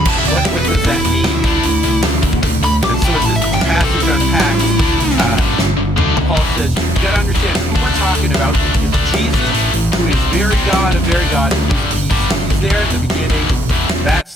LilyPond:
<<
  \new Staff \with { instrumentName = "Lead electric guitar" } { \time 4/4 \key e \minor \tempo 4 = 152 a''16 e''16 d''16 g''16 e''16 b'16 a'8 e'2~ | e'4 r4. b''16 r16 d'''16 a''16 g''16 b''16 | a''16 e''16 e''16 g''16 e''16 b'16 a'8 e'2~ | e'4 r2. |
r1 | r1 | r1 | r1 |
r1 | }
  \new Staff \with { instrumentName = "Distorted electric guitar" } { \clef bass \time 4/4 \key e \minor <e, b, e>8 <e, b,>8 <e, b,>8 <e, b,>8 <e, b,>8 <e, b,>8 <e, b,>8 <d a d'>8 | <d a>8 <d a>8 <d a>8 <d a>8 <d a>8 <d a>8 <d a>8 <a, e a>8 | <a, e>8 <a, e>8 <a, e>8 <c g c'>8 <c g>8 <c g>8 <c g>8 <c g>8 | <d a d'>8 <d a>8 <d a>8 <g, d g>8 <g, d>8 <g, d>8 <d a d'>8 <d a>8 |
<e, b, e>8 <e, b,>8 <e, b,>8 <e, b, e>8 <e, b,>8 <e, b, e>8 <e, b,>8 <d a d'>8 | <d a d'>8 <d a>8 <d a>8 <d a d'>8 <d a>8 <d a d'>8 <d a>8 <a, e a>8 | <a, e a>8 <a, e>8 <a, e>8 <c g c'>8 <c g>8 <c g c'>8 <c g>8 <c g>8 | <d a d'>8 <d a>8 <d a>8 <g, d g>8 <g, d>8 <g, d g>8 <g, d>8 <g, d>8 |
<e, b, e>8 <e, b,>8 <e, b,>8 <e, b, e>8 <e, b,>8 <e, b, e>8 <e, b,>8 <d a d'>8 | }
  \new Staff \with { instrumentName = "Fingered electric bass" } { \clef bass \time 4/4 \key e \minor e,,8 d,8 e,,4 e,,8 e,,8 d,8 d,8 | d,8 c,8 d,4 d,8 d,8 b,,8 a,,8 | a,,8 g,,8 cis,8 c,8 c,8 c,8 a,,4 | d,8 c,8 fis,,8 g,,8 g,,8 g,,8 d,4 |
e,,8 e,,8 e,,8 e,,8 e,,8 e,,8 e,,8 d,8 | d,8 d,8 d,8 d,8 d,8 d,8 d,8 a,,8 | a,,8 a,,8 a,,8 c,8 c,8 c,8 c,8 e,8 | d,8 d,8 d,8 g,,8 g,,8 g,,8 g,,8 g,,8 |
e,,8 e,,8 e,,8 e,,8 e,,8 e,,8 e,,8 d,8 | }
  \new DrumStaff \with { instrumentName = "Drums" } \drummode { \time 4/4 <cymc bd>8 hho8 <hho sn>8 hho16 bd16 <hho bd>8 hho8 <hho sn>8 <hho bd>8 | hho8 hho8 <hho sn>8 <hho bd>16 bd16 <hho bd>8 hho8 <hho sn>8 <hho bd>8 | hho8 hho16 sn16 <hho sn>8 <hho bd>8 hho8 hho8 <hho sn>8 hho8 | <hho bd>8 hho16 sn16 <hho sn>8 <hho bd>8 sn4 toml8 tomfh8 |
<hho bd>8 hho8 <hho sn>8 <hho bd>8 <hho bd>8 <hho bd>8 <hho sn>8 <hho bd>16 sn16 | hho8 hho8 <hho sn>8 <hho bd>8 <hho bd>8 <hho bd>8 <hho sn>8 <hho bd>16 sn16 | hho8 hho8 <hho sn>8 <hho bd>8 hho8 <hho bd>8 <hho sn>8 <hho bd>16 sn16 | <hho bd>8 hho8 <hho sn>8 <hho bd>8 hho8 <hho bd>8 <hho sn>8 <hho bd>8 |
<hho bd>8 hho8 <hho sn>8 <hho bd>8 <hho bd>8 <hho bd>8 <hho sn>8 <hho bd>8 | }
>>